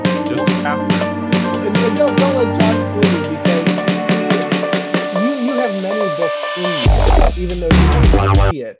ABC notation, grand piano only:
X:1
M:4/4
L:1/16
Q:1/4=141
K:Gm
V:1 name="Grand piano"
c D D c D D c D D d D D D c D D | B D D B D D B D D c D D D B D D | d D D d D D d D d D z d D D d D | d D D d d D D d d D d D d D d D |
z16 |]